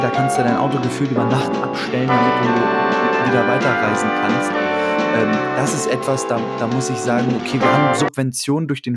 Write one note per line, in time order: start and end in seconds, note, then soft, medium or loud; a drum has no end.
0.00 0.12 E2 loud
0.00 0.45 E3 medium
0.00 1.83 A3 medium
0.00 0.46 C#4 medium
0.00 0.46 G4 medium
0.00 0.12 G5 medium
0.00 ride medium
0.13 0.46 C#2 loud
0.13 0.35 F5 medium
0.13 hi-hat pedal medium
0.13 ride medium
0.35 0.79 F#5 medium
0.35 ride soft
0.47 0.81 D2 medium
0.47 1.00 D3 medium
0.47 1.01 F#3 medium
0.47 1.01 C4 soft
0.47 1.00 C4 medium
0.47 1.02 E4 medium
0.47 1.00 F#4 medium
0.47 ride medium
0.69 snare soft
0.81 1.02 B1 loud
0.81 hi-hat pedal medium
0.81 ride medium
1.02 muted upright bass stroke soft
1.02 ride medium
1.16 1.50 A1 loud
1.16 1.86 E3 medium
1.16 1.82 G3 medium
1.16 1.83 B3 soft
1.16 1.83 C#4 medium
1.16 1.86 C#4 medium
1.16 1.86 G4 medium
1.29 snare medium
1.41 floor tom loud
1.51 1.85 C#2 loud
1.51 snare medium
1.51 hi-hat pedal medium
1.74 kick medium
1.74 crash medium
1.86 2.20 D2 medium
1.86 3.23 D3 medium
1.86 3.24 A3 medium
1.86 3.23 D4 medium
1.86 3.23 F#4 medium
2.06 2.40 C3 loud
2.06 2.39 F#3 loud
2.06 2.40 B3 loud
2.06 2.41 A4 medium
2.06 2.41 D5 loud
2.06 2.41 F#5 medium
2.06 2.41 B5 loud
2.06 kick loud
2.06 crash loud
2.21 2.54 B1 loud
2.21 hi-hat pedal medium
2.41 3.24 C3 loud
2.41 3.24 F#3 loud
2.41 3.24 A3 loud
2.41 3.26 F#4 medium
2.41 3.26 C5 medium
2.41 3.26 A5 loud
2.41 snare medium
2.41 ride medium
2.45 3.26 D5 loud
2.56 2.89 C2 medium
2.56 ride medium
2.89 3.23 D2 loud
2.89 snare medium
2.89 hi-hat pedal medium
2.89 ride medium
3.12 snare medium
3.12 ride medium
3.24 3.58 G2 medium
3.24 4.62 D3 medium
3.24 4.61 G3 medium
3.24 4.61 B3 medium
3.24 3.59 B3 medium
3.24 3.59 D4 medium
3.24 4.61 F4 medium
3.24 3.60 G4 loud
3.24 3.61 G5 loud
3.24 ride medium
3.28 3.61 F4 medium
3.28 3.60 B4 medium
3.28 3.61 D5 medium
3.59 3.70 E2 loud
3.59 3.81 B3 medium
3.59 3.81 D4 medium
3.59 3.82 D4 medium
3.59 3.81 F4 medium
3.59 3.82 G4 medium
3.59 3.82 B4 medium
3.59 3.82 F5 loud
3.59 snare medium
3.59 hi-hat pedal medium
3.59 ride medium
3.70 3.81 D2 medium
3.82 3.93 B1 medium
3.82 4.50 F3 medium
3.82 4.50 B3 medium
3.82 4.51 B3 medium
3.82 4.50 D4 medium
3.82 4.51 F4 medium
3.82 4.51 G4 medium
3.82 4.51 D5 loud
3.93 4.14 F2 medium
3.93 ride medium
4.15 muted upright bass stroke soft
4.28 4.62 G2 loud
4.28 snare medium
4.28 hi-hat pedal medium
4.28 ride medium
4.50 5.84 F#3 medium
4.50 5.84 A3 medium
4.50 5.86 C4 medium
4.50 5.84 D4 medium
4.50 5.86 F#4 medium
4.50 5.86 D5 loud
4.50 kick loud
4.50 crash medium
4.54 5.86 A4 medium
4.63 4.96 F#2 loud
4.63 6.00 D3 medium
4.63 7.37 A3 medium
4.63 7.36 C4 medium
4.63 6.00 F#4 medium
4.97 5.30 E2 loud
4.97 snare medium
4.97 hi-hat pedal medium
4.97 ride medium
5.20 ride medium
5.31 5.65 C2 loud
5.31 ride medium
5.65 5.99 D2 loud
5.65 snare medium
5.65 hi-hat pedal medium
5.65 ride medium
5.88 ride medium
6.00 6.21 A1 medium
6.00 6.69 E3 medium
6.00 6.69 G4 medium
6.00 ride medium
6.22 muted upright bass stroke soft
6.35 6.68 C2 loud
6.35 snare medium
6.35 hi-hat pedal medium
6.35 ride medium
6.58 ride medium
6.69 7.03 D2 medium
6.69 8.09 D3 medium
6.69 7.38 F#4 medium
6.69 ride medium
7.04 7.37 F#1 medium
7.04 hi-hat pedal medium
7.17 snare medium
7.28 snare medium
7.38 7.59 G1 medium
7.38 8.09 G3 medium
7.38 8.09 D4 medium
7.38 8.09 F4 medium
7.38 kick medium
7.38 crash loud
7.60 7.92 D3 loud
7.60 7.93 F3 loud
7.60 7.92 C4 loud
7.60 7.93 G4 loud
7.60 7.94 D5 medium
7.60 7.94 F5 medium
7.60 7.94 C6 loud
7.60 muted upright bass stroke soft
7.60 snare medium
7.60 ride medium
7.72 8.06 A1 loud
7.72 hi-hat pedal medium
7.95 8.09 D3 loud
7.95 8.09 F3 loud
7.95 8.09 B3 loud
7.95 8.09 G4 loud
7.95 8.09 D5 loud
7.95 8.09 F5 medium
7.95 8.09 B5 loud
7.95 ride medium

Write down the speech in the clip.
Da kannst du dein Auto gefühlt über Nacht abstellen, damit du äh, wieder weiterreisen kannst. Ähm, das ist etwas, da, da muss ich sagen, okay, wir haben Subventionen durch den